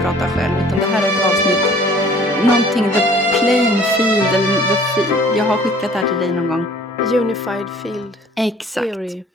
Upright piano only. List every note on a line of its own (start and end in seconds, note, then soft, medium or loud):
0.00 0.74 F3 medium
0.00 0.80 F4 soft
0.00 0.80 A4 soft
0.00 0.80 C5 medium
0.77 4.16 G3 medium
1.62 2.44 G4 soft
1.62 2.45 A4 soft
1.62 2.45 B4 medium
2.47 3.30 G4 soft
2.47 3.30 A4 soft
2.47 3.30 B4 medium
3.32 4.17 G4 soft
3.32 4.18 A4 soft
3.32 4.18 B4 medium
4.20 7.94 C3 medium
5.09 5.99 C4 soft
5.09 5.99 E4 soft
5.09 6.00 G4 medium
6.02 6.95 C4 soft
6.02 6.95 E4 soft
6.02 6.96 G4 soft
6.98 7.95 C4 soft
6.98 7.95 E4 soft
6.98 7.95 G4 soft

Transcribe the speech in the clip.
pratar själv. Utan det här är ett avsnitt, någonting the plain field, eller the fi- jag har skickat det här till dig någon gång. unified field Exakt, theory.